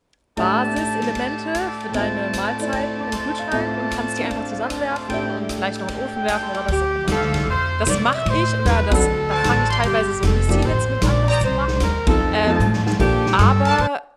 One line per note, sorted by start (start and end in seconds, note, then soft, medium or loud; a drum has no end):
0.37 1.88 A2 soft
0.37 1.91 A3 soft
0.37 1.95 D4 soft
0.37 1.95 G4 medium
0.37 1.95 G4 soft
0.37 1.94 D5 medium
0.37 1.95 E5 medium
0.37 1.95 E5 soft
0.37 1.94 A5 medium
0.37 kick soft
0.37 ride soft
0.76 kick soft
0.76 hi-hat pedal soft
0.76 ride soft
1.02 snare soft
1.02 ride soft
1.15 kick soft
1.15 ride soft
1.42 1.62 C6 soft
1.55 1.80 D6 soft
1.55 kick soft
1.55 hi-hat pedal medium
1.55 ride medium
1.68 1.89 E6 medium
1.80 2.02 G5 soft
1.80 ride soft
1.89 3.50 A2 soft
1.89 2.57 A3 soft
1.94 3.51 A3 medium
1.94 3.52 C4 soft
1.94 3.52 F4 soft
1.94 3.51 C5 medium
1.94 3.51 D5 medium
1.94 3.51 A5 medium
1.94 kick soft
1.94 ride soft
2.01 3.52 E5 soft
2.33 kick soft
2.33 hi-hat pedal soft
2.33 ride medium
2.59 3.51 A3 soft
2.59 3.52 E4 soft
2.59 3.53 D5 soft
2.59 ride soft
2.73 kick soft
2.73 ride soft
3.00 3.20 D6 soft
3.12 3.37 C6 soft
3.12 kick soft
3.12 hi-hat pedal soft
3.12 ride medium
3.26 3.46 A5 soft
3.38 3.59 F5 soft
3.38 ride soft
3.51 5.07 A2 soft
3.51 5.10 A3 medium
3.51 5.08 A3 soft
3.51 4.17 C4 soft
3.51 4.56 F4 medium
3.51 5.11 F4 soft
3.51 4.56 C5 medium
3.51 5.08 D5 medium
3.51 5.11 E5 soft
3.51 5.10 A5 medium
3.51 kick soft
3.51 ride soft
3.91 kick soft
3.91 hi-hat pedal soft
3.91 ride medium
4.17 5.10 C4 soft
4.17 5.09 D4 soft
4.17 5.11 A4 soft
4.17 4.50 F5 soft
4.17 ride soft
4.31 kick soft
4.31 ride soft
4.52 4.79 F5 soft
4.57 5.10 F4 medium
4.57 5.08 A4 medium
4.57 5.10 C5 medium
4.70 5.02 A5 soft
4.70 kick soft
4.70 hi-hat pedal medium
4.70 ride medium
4.92 5.19 C6 soft
4.96 ride soft
5.08 6.67 A2 soft
5.08 6.67 A3 soft
5.08 6.68 D4 soft
5.08 6.67 E4 medium
5.08 6.69 G4 soft
5.08 6.67 A4 medium
5.08 6.67 D5 medium
5.08 6.67 G5 medium
5.08 kick soft
5.08 ride soft
5.14 6.70 E5 soft
5.49 kick soft
5.49 hi-hat pedal medium
5.49 ride medium
5.75 ride soft
5.88 kick soft
5.88 ride soft
6.16 6.36 G5 soft
6.28 6.53 A5 soft
6.28 kick soft
6.28 hi-hat pedal medium
6.28 ride medium
6.43 6.62 C6 soft
6.55 6.76 D6 soft
6.55 ride soft
6.68 7.06 D2 medium
6.68 7.06 G4 medium
6.68 kick soft
6.68 ride soft
7.07 7.19 E2 medium
7.07 7.48 A4 medium
7.07 7.68 C5 medium
7.07 7.68 D5 medium
7.07 7.68 E5 medium
7.07 7.68 F5 medium
7.07 kick soft
7.07 snare medium
7.07 hi-hat pedal medium
7.07 ride medium
7.19 7.32 D2 soft
7.19 snare soft
7.33 7.45 C2 medium
7.33 snare soft
7.33 ride medium
7.47 7.85 F2 medium
7.47 7.85 C5 medium
7.47 kick soft
7.86 8.24 C3 medium
7.86 8.05 D5 medium
7.86 kick soft
7.86 snare medium
7.86 hi-hat pedal medium
7.86 ride medium
8.07 8.13 D5 medium
8.12 8.27 E5 medium
8.12 ride soft
8.26 8.64 A2 medium
8.26 8.66 C5 medium
8.26 kick soft
8.26 ride medium
8.65 9.03 E2 medium
8.65 8.91 B4 medium
8.65 kick soft
8.65 snare medium
8.65 hi-hat pedal soft
8.65 ride medium
8.91 9.03 F#3 medium
8.91 9.03 C4 soft
8.91 9.04 D4 medium
8.91 9.04 A4 medium
8.91 9.67 A4 medium
8.91 kick medium
8.91 ride medium
9.05 9.43 D2 medium
9.30 9.67 F#4 medium
9.30 9.67 C5 medium
9.30 9.67 D5 medium
9.30 9.67 A5 medium
9.44 9.82 A1 medium
9.44 kick soft
9.44 snare medium
9.44 hi-hat pedal medium
9.44 ride medium
9.70 9.79 G4 medium
9.70 9.79 D5 medium
9.70 9.79 F5 medium
9.70 9.79 C6 medium
9.70 ride soft
9.83 10.22 G1 medium
9.83 10.21 G4 medium
9.83 kick soft
9.83 ride medium
10.23 10.61 F1 medium
10.23 10.64 A4 medium
10.23 kick soft
10.23 snare medium
10.23 hi-hat pedal medium
10.23 ride medium
10.48 10.61 F3 medium
10.48 10.61 A#3 soft
10.48 10.61 D4 medium
10.48 10.62 G4 medium
10.48 ride soft
10.62 11.01 A1 medium
10.62 11.03 C5 medium
10.62 kick soft
10.62 ride medium
11.01 11.40 A#1 medium
11.01 11.29 D5 medium
11.01 kick soft
11.01 snare medium
11.01 hi-hat pedal medium
11.01 ride medium
11.28 11.37 G4 medium
11.28 11.37 C5 medium
11.28 11.41 D5 medium
11.28 11.37 D#5 medium
11.28 11.37 A#5 medium
11.28 ride soft
11.41 11.79 C2 medium
11.41 11.79 C5 medium
11.41 kick soft
11.41 ride medium
11.68 snare soft
11.80 12.19 D#2 medium
11.80 12.08 A#4 medium
11.80 kick soft
11.80 snare medium
11.80 hi-hat pedal medium
11.80 ride medium
12.06 12.44 F3 medium
12.06 12.44 C4 medium
12.06 12.44 D#4 medium
12.06 12.52 A4 medium
12.06 12.44 A4 medium
12.06 kick medium
12.06 ride medium
12.20 12.58 F2 medium
12.46 12.58 F3 medium
12.46 12.59 C4 medium
12.46 12.59 D#4 medium
12.46 12.97 F4 medium
12.46 12.59 A4 medium
12.46 12.97 C5 medium
12.46 12.96 D#5 medium
12.46 12.97 A5 medium
12.59 12.98 A2 medium
12.59 hi-hat pedal medium
12.59 high tom soft
12.73 snare soft
12.86 snare medium
12.99 13.37 A#2 medium
12.99 13.23 F3 medium
12.99 13.23 A#3 soft
12.99 13.23 D4 soft
12.99 13.36 G4 medium
12.99 13.24 A4 medium
12.99 kick medium
12.99 crash medium
13.26 snare medium
13.39 13.77 G2 medium
13.39 13.79 A4 medium
13.39 kick soft
13.39 snare medium
13.39 hi-hat pedal soft
13.39 ride medium
13.65 13.74 F4 medium
13.65 13.74 A#4 medium
13.65 13.74 D5 medium
13.65 13.74 A5 medium
13.65 ride soft
13.78 13.89 A2 medium
13.78 13.89 C5 medium
13.78 kick soft
13.78 ride medium